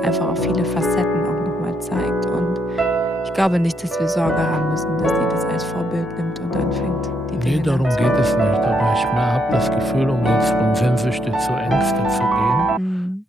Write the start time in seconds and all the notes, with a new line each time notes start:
Already playing: F#3 C#4 E4 C#5 D5 E5
0.06 F#3 C#4 E5
0.25 C#5
0.38 B1 F#3 B3 D4
0.81 D4 G#4
1.91 B1 F#3 B3
1.95 D4 G#4 B4
2.78 B4 E5
3.91 B4 D5
4.24 A1 F#3 B3 C#4
4.29 E4 F#4 B4
5.00 A1 F#3 B3
5.04 C#4 E4 A4 C#5
6.50 C#2 F#3 B3
6.55 C#4 E4
7.85 B4 D#5
7.99 B1 D3 A3 C#4 D5
8.04 E4 B4
8.39 C#5 E5
8.53 F#5
8.63 G5
8.72 A5
8.80 B5
8.88 G5
8.95 A5
9.04 G5
9.16 D5 F#5
9.48 B1 D3 A3 C#4
9.52 E4 C#5 E5
10.22 B1 D3 A3 C#4 F#5
10.26 E4 D5
11.33 F#5 A5
11.67 A1 E3 G3 B3
11.71 E4 E5 G5
12.05 F#5 A5
12.21 B5
12.32 C#6
12.41 B5
12.49 A5
12.59 G5
12.69 E5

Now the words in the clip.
einfach auch viele Facetten auch nochmal zeigt. Und ich glaube nicht, dass wir Sorge haben müssen, dass sie das als Vorbild nimmt und anfängt, die Dinge Nee, darum geht es nicht. Aber ich habe das Gefühl, um jetzt von Sehnsüchte zu Ängste zu gehen, Mhm.